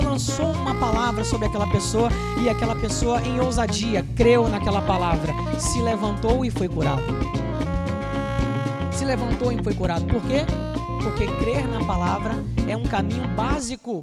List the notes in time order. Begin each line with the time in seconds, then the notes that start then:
0.01 A#2 C3 C#4 F4 G#4 C#5, kick, closed hi-hat, claves, shekere
0.16 C#3
0.27 C#4 F4 G#4 C#5, snare, closed hi-hat, shekere
0.41 F2 C#3 D#4, snare
0.53 C#4 F4 G#4 C5, snare, closed hi-hat, claves, shekere
0.66 A#1 F3 G#4, snare
0.80 closed hi-hat, shekere
0.93 G3, kick, snare, claves
1.06 A#1, closed hi-hat, shekere
1.19 F3 A#4
1.32 F4, snare, closed hi-hat, claves, shekere
1.45 D#3, kick, closed hi-hat
1.58 F2 F4, closed hi-hat, shekere
1.71 F3 C#4 F4 G#4 C5, muted fingered electric bass stroke, claves
1.84 A#1, open hi-hat, shekere
1.98 C#3, snare, closed hi-hat
2.10 A#1 F3 G#4, kick, closed hi-hat, claves, shekere
2.36 D#3, snare, closed hi-hat, shekere
2.50 A#1, snare
2.63 C#3 C#4 F4 G#4 C5, closed hi-hat, claves, shekere
2.76 G#1, snare
2.88 C3 C#4 D#4 F4 G#4 D#5, closed hi-hat, shekere
3.02 D#4, kick, snare, claves
3.14 A#1 C#3 A#3 C#4 F4 G#4 C5, closed hi-hat, shekere
3.41 F2 F3, snare, closed hi-hat, claves, shekere
3.55 kick
3.68 G#3 G#4 C5, closed hi-hat, shekere
3.81 G#1 C#4 F4 G#4 C5, claves
3.94 C#3, open hi-hat, shekere
4.08 A#1
4.19 A#2 C3 C#4 F4 G#4 C5, kick, closed hi-hat, claves, shekere
4.35 C#3
4.41 D#4
4.46 C#4 F4 G#4 C5, kick, snare, closed hi-hat, shekere
4.58 F2 F4
4.62 C#3
4.71 C#4 F4 G#4 C5, closed hi-hat, claves, shekere
4.76 D#4
4.84 A#1 F3
4.92 F4
4.99 closed hi-hat, shekere
5.09 D#4, kick, claves
5.14 G3, snare
5.25 A#1 F4, closed hi-hat, shekere
5.39 F3
5.46 D#4
5.51 snare, closed hi-hat, claves, shekere
5.62 D#3 F4, kick, snare, closed hi-hat
5.75 F2, closed hi-hat, shekere
5.91 G#3 C#4 F4 G#4 C5, muted fingered electric bass stroke, claves
6.02 A#1, snare, closed hi-hat, shekere
6.17 closed hi-hat
6.28 A#1 F3 G#3 C#4 F4 C5, kick, closed hi-hat, claves, shekere
6.42 muted clean electric guitar stroke
6.54 D#3, muted clean electric guitar stroke, snare, closed hi-hat, shekere
6.69 A#1 C#4 F4 C5, snare
6.81 C#3 C#4 F4 G#4 C5 C#5, muted clean electric guitar stroke, snare, closed hi-hat, claves, shekere
6.94 G#1 A#4, muted clean electric guitar stroke
7.07 C3 G#3 C#4 F4 G#4 C5, closed hi-hat, shekere
7.11 G#4
7.21 F4, kick, snare, claves
7.33 A#1 C#3 G#3 C#4 F4 G#4 C5, closed hi-hat, shekere
7.37 E4
7.52 D#4
7.60 F2 F3, muted clean electric guitar stroke, snare, closed hi-hat, claves, shekere
7.66 C#4
7.73 muted clean electric guitar stroke, kick, snare
7.85 G#3 C#4 F4 G#4 C5, closed hi-hat, shekere
8.00 G#1 C#4 F4 G#4 C5, muted clean electric guitar stroke, snare, claves
8.13 C#3 G#3 C#4 F4, open hi-hat, shekere
8.27 A#1, muted clean electric guitar stroke
8.38 A#2 G#3 C#4 F4 G#4 C5, kick, closed hi-hat, claves, shekere
8.42 C3
8.53 C#3, muted clean electric guitar stroke
8.65 C#4 F4 G#4 C5, muted clean electric guitar stroke, snare, closed hi-hat, shekere
8.79 F2 C#3 C#4 F4 C5, snare
8.91 C#4 F4 G#4 C5, muted clean electric guitar stroke, closed hi-hat, claves, shekere
9.04 A#1, muted clean electric guitar stroke
9.16 G#3 C#4 F4 C5, closed hi-hat, shekere
9.31 G3, kick, snare, claves
9.43 A#1 G#3 C#4 F4 C5, closed hi-hat, shekere
9.59 F3
9.69 muted clean electric guitar stroke, snare, closed hi-hat, claves, shekere
9.83 C3, muted clean electric guitar stroke, kick, closed hi-hat
9.96 F2 G#3 C#4 F4 C5, closed hi-hat, shekere
10.10 F3 C#4 F4 G#4 C5, muted fingered electric bass stroke, claves
10.22 A#1 G#3 C#4 C5, open hi-hat, shekere
10.35 C#3, muted clean electric guitar stroke, closed hi-hat
10.48 A#1 F3 G#3 C#4 D#4 F4 C5, kick, closed hi-hat, claves, shekere
10.63 muted clean electric guitar stroke
10.75 F4, muted clean electric guitar stroke, snare, closed hi-hat, shekere
10.88 A#1 C#4 F4 C5
11.00 C#3 C#4 F4 G#4 C5, muted clean electric guitar stroke, closed hi-hat, claves, shekere
11.15 G#1 A#4, muted clean electric guitar stroke, snare
11.27 C3 G#3 C#4 F4 G#4 C5 C#5 D#5, closed hi-hat, shekere
11.41 kick, snare, claves
11.53 A#1 C#3 C#4 F4 G#4 A#4 C5, muted clean electric guitar stroke, closed hi-hat, shekere
11.79 F2 F3 F4, muted clean electric guitar stroke, snare, closed hi-hat, claves, shekere
11.92 muted clean electric guitar stroke, kick
12.05 G#3 C#4 F4 G#4 C5, snare, closed hi-hat, shekere
12.18 G#1 C#4 F4 G#4 C5, muted clean electric guitar stroke, claves
12.32 C#3 G#3 C#4 C5, open hi-hat, shekere
12.44 A#1, muted clean electric guitar stroke
12.57 A#2 G#3 C#4 F4 G#4 C5, kick, closed hi-hat, claves, shekere
12.72 C#3, muted clean electric guitar stroke
12.84 C#4 F4 G#4 C5, muted clean electric guitar stroke, kick, snare, closed hi-hat, shekere
12.97 F2 C#3 C#4 F4 C5
13.10 C#4 F4 G#4 C5, muted clean electric guitar stroke, closed hi-hat, claves, shekere
13.24 A#1 F3, muted clean electric guitar stroke
13.37 G#3 C#4 F4 C5, closed hi-hat, shekere
13.50 G3, kick, snare, claves